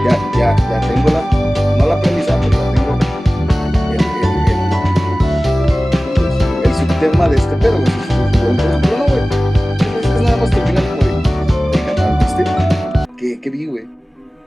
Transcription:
Already playing: G1 D5 B5 D6 B6
0.08 G3 B3 D4 F#4, snare, closed hi-hat, tambourine
0.33 B1 G3 B3 D4 G4 A5 A6, closed hi-hat, tambourine
0.46 G1
0.57 B1 G3 B3 D4 A4 G5 G6, kick, closed hi-hat, tambourine
0.81 G3 B3 D4 G4, closed hi-hat, tambourine
0.95 B1, snare
1.06 G3 B3 D4 G4, snare, closed hi-hat, tambourine
1.30 G1 G3 B3 D4 G4 D5 D6, kick, closed hi-hat, tambourine
1.44 G#1
1.55 G1 G3 B3 D4 G4, closed hi-hat, tambourine
1.79 G3 B3 D4 F#4, kick, closed hi-hat, tambourine
2.03 G3 B3 D4 G4, snare, closed hi-hat, tambourine
2.18 snare
2.27 B1 G3 B3 D4 G4, closed hi-hat, tambourine
2.41 G1, snare
2.52 B1 G3 B3 D4 G4, kick, closed hi-hat, tambourine
2.76 G3 B3 D4 G4, kick, closed hi-hat, tambourine
2.89 B1
3.00 G3 B3 D4 G4, snare, closed hi-hat, tambourine
3.25 G1 G3 B3 D4 G4, kick, closed hi-hat, tambourine
3.37 D#2
3.48 D2 F#3 A3 D4 F#4 F#5 F#6, kick, closed hi-hat, tambourine
3.73 F#3 A3 D4 F#4, kick, closed hi-hat, tambourine
3.97 F#3 A3 D4 F#4 B5 B6, snare, closed hi-hat, tambourine
4.22 F#2 F#3 A3 D4 F#4 A5 A6, closed hi-hat, tambourine
4.35 D2
4.47 F#2 F#3 A3 D4 F#4, kick, closed hi-hat, tambourine
4.70 F#3 A3 D4 F#4 B5 B6, closed hi-hat, tambourine
4.83 F#2, snare
4.95 F#3 A3 D4 F#4, snare, closed hi-hat, tambourine
5.20 D2 F#3 A3 D4 F#4 E5 E6, kick, open hi-hat, tambourine
5.43 C2 G3 C4 E4 G4 E5 E6, closed hi-hat, tambourine
5.57 D5 D6
5.68 G3 C4 E4 F#4 C5 C6, kick, closed hi-hat, tambourine
5.92 E3 G3 C4 E4 G4, snare, closed hi-hat, tambourine
6.15 E2 E3 G3 C4 E4 G4, kick, closed hi-hat, tambourine
6.28 C2
6.40 E3 G3 C4 E4 G4 A4, kick, closed hi-hat, tambourine
6.64 E2 G3 C4 E4 G4, kick, closed hi-hat, tambourine
6.76 E2, snare
6.88 E3 G3 C4 E4 G4, snare, tambourine
7.13 C2 G3 C4 E4 G4, mid tom, tambourine
7.25 G#1, floor tom
7.37 G1 G3 B3 D4 G4 G5 G6, kick, closed hi-hat, tambourine
7.60 G3 B3 D4 E4, kick, closed hi-hat, tambourine
7.85 G3 B3 D4 G4, snare, closed hi-hat, tambourine
8.00 snare
8.09 B1 G3 B3 D4 G4, closed hi-hat, tambourine
8.21 G1
8.33 G2 G3 B3 D4 G4, kick, closed hi-hat, tambourine
8.57 D2 G3 B3 D4 E4, closed hi-hat, tambourine
8.82 G3 B3 D4 F#4, snare, closed hi-hat, tambourine
9.07 B1 G3 B3 D4 G4, kick, closed hi-hat, tambourine
9.18 G#1
9.30 G1 G3 B3 D4 G4, closed hi-hat, tambourine
9.54 G3 B3 D4 G4, kick, closed hi-hat, tambourine
9.79 G3 B3 D4 G4, snare, closed hi-hat, tambourine
10.03 B1 G3 B3 D4 G4, closed hi-hat, tambourine
10.15 G1
10.27 B1 G3 B3 D4 G4, kick, closed hi-hat, tambourine
10.51 G3 B3 D4 G4, kick, closed hi-hat, tambourine
10.64 B1, snare
10.76 G3 B3 D4 G4 E5 E6, snare, closed hi-hat, tambourine
11.00 G1 G3 B3 D4 G4, kick, closed hi-hat, tambourine
11.12 D#2
11.24 D2 F#3 A3 D4 F#4 D5 D6, kick, closed hi-hat, tambourine
11.48 F#3 A3 D4 A4 C5 C6, kick, closed hi-hat, tambourine
11.72 F#3 A3 D4 F#4 D5 D6, snare, closed hi-hat, tambourine
11.86 snare
11.97 F#2 F#3 A3 D4 F#4 F#5 F#6, closed hi-hat, tambourine
12.09 D2
12.20 F#2 F#3 A3 D4 F#4, kick, closed hi-hat, tambourine
12.45 F#3 A3 D4 F#4, closed hi-hat, tambourine
12.57 F#2 E5 E6, snare
12.69 F#3 A3 D4 F#4, snare, closed hi-hat, tambourine
12.94 D2 F#3 A3 D4 F#4 F#5 F#6, kick, open hi-hat, tambourine

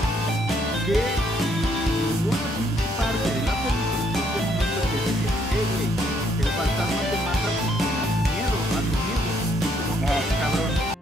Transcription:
0.03 A1 A2 E3 A3 A5, kick, open hi-hat
0.26 A1 A2 E3 G5, open hi-hat
0.49 D2 D3 A3 D4 E5, snare, open hi-hat
0.71 A1 A2 E3 C5, open hi-hat
0.94 G2 G3 D4 G4 A4, kick, open hi-hat
1.17 A1 A2 E3 A3 G4, kick, open hi-hat
1.39 A1 A2 E3 E4, snare, open hi-hat
1.63 C2 C3 G3 C4 E4, kick, open hi-hat
1.87 A1 A2 E3 A3, kick, open hi-hat
2.10 A1 A2 E3, open hi-hat
2.31 D2 D3 A3 D4, snare, open hi-hat
2.54 A1 A2 E3, open hi-hat
2.77 G2 G3 D4 G4, kick, open hi-hat
3.00 A1 A2 E3 A3 C5, kick, open hi-hat
3.24 A1 A2 E3 E5, snare, open hi-hat
3.46 C2 C3 G3 C4 G5, kick, open hi-hat
3.69 A1 A2 E3 A3 A5, kick, open hi-hat
3.92 A1 A2 E3, open hi-hat
4.14 D2 D3 A3 D4 G5, snare, open hi-hat
4.37 A1 A2 E3 E5, open hi-hat
4.59 G2 G3 D4 G4 C5, kick, open hi-hat
4.81 A1 A2 E3 A3, kick, open hi-hat
4.86 A4
5.05 A1 A2 E3, snare, open hi-hat
5.27 C2 C3 G3 C4, kick, open hi-hat
5.51 A1 A2 E3 A3, kick, open hi-hat
5.73 A1 A2 E3, open hi-hat
5.97 D2 D3 A3 D4, snare, open hi-hat
6.19 A1 A2 E3, open hi-hat
6.24 E3
6.43 G2 G3 D4 C5, kick, open hi-hat
6.48 G4
6.57 A4
6.65 A1 A2 E5, kick, open hi-hat
6.70 E3 A3
6.80 G5
6.87 C2 E5, snare, open hi-hat
6.92 C3 G3 C4
7.02 D5
7.12 G5, open hi-hat
7.26 A5
7.34 A1 A2 E3 G5, kick, crash
7.38 A3
7.47 E5
7.57 A1 A2 E3 A5, open hi-hat
7.69 C6
7.79 D2 D3 A3 A5, snare, open hi-hat
7.84 D4
8.03 A1 A2 E3 A5, open hi-hat
8.25 G2 G3 D4 G4, kick, open hi-hat
8.48 A1 A2 E3 A3, kick, open hi-hat
8.71 A1 A2 E3, snare, open hi-hat
8.93 C2 C3 G3, kick, open hi-hat
8.98 C4
9.16 A1 A2 E3 A3, kick, open hi-hat
9.40 A1 A2 E3, open hi-hat
9.62 D2 D3 A3 D4, snare, open hi-hat
9.84 A1 A2 E3, open hi-hat
10.08 G2 G3 D4 G4 C5, kick, open hi-hat
10.12 G4
10.21 A4
10.29 A1 A2 E3 E5, kick, open hi-hat
10.34 A2 E3 A3
10.44 G5
10.53 A1 A2 E3, snare, open hi-hat
10.58 E5
10.69 C5
10.76 C2 C3 G3 C4, kick, open hi-hat
10.80 G5
10.90 A5

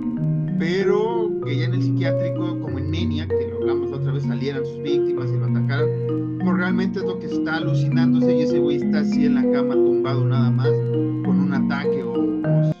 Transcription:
Already playing: D#4
0.03 A#3
0.17 D#3
0.48 F#3
0.81 F#4
1.11 F4
1.43 B2
1.73 C#4
2.05 C#5
2.36 D#4
2.68 F#2
2.99 A#3
3.30 A#4
3.62 F4
3.93 C#3
4.24 A#3
4.55 A#4
4.87 F4
5.18 B2
5.48 A#3
5.78 A#4
6.09 D#4
6.40 F#3
6.70 A#3
7.01 A#4
7.32 D#4
7.62 C#3
7.92 B3
8.22 B4
8.50 F4
8.82 G#3
9.12 B3
9.43 B4
9.73 F4
10.05 B2
10.35 A#3
10.65 A#4
10.94 D#4
11.25 F#3
11.54 A#3
11.84 A#4
12.15 D#4
12.44 D#3

